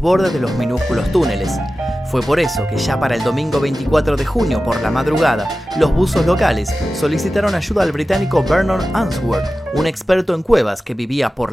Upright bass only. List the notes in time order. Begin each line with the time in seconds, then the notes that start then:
Already playing: A#1
0.89 B1
1.76 C2
1.88 F1
2.55 G#1
2.87 A1
3.52 D2
3.85 G1
4.51 D2
4.83 A#1
5.82 C2
6.69 muted upright bass stroke
6.80 F2
7.68 D#2
7.80 F2
8.12 C2
8.46 A1
8.78 A#1
9.11 C2
9.44 D2
9.76 F2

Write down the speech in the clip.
bordes de los minúsculos túneles. Fue por eso que ya para el domingo 24 de junio por la madrugada, los buzos locales solicitaron ayuda al británico Vernon Answorth, un experto en cuevas que vivía por